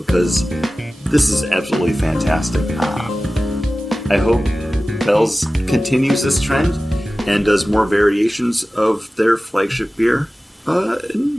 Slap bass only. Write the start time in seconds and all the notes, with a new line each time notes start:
0.09 A#1
0.51 D#2
0.78 A#2
1.06 A#1
1.18 C#2
1.87 C#2
2.00 G#1
2.15 A1
2.27 A#1
2.69 D#2
2.82 muted slap bass stroke
2.96 A#2
3.24 A#1
3.37 C#2
4.05 C#2
4.18 D#2
4.33 D2
4.45 D#2
4.88 G#2
5.00 muted slap bass stroke
5.15 D#3
5.42 D#2
5.55 F#2
6.24 F#2
6.37 C#2
6.51 D2
6.64 D#2
7.06 G#2
7.18 muted slap bass stroke
7.33 D#3
7.60 D#2
7.73 F#2
8.42 F#2
8.55 C#2
8.69 D2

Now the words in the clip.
because this is absolutely fantastic. Um, I hope Bell's continues this trend and does more variations of their flagship beer, uh, and